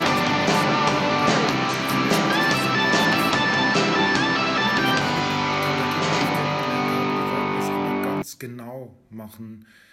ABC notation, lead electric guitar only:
X:1
M:4/4
L:1/8
Q:1/4=146
K:G
V:1 name="Lead electric guitar"
D D6 z | z3 a e a a e | a a e a a e a g | z8 |
z8 |]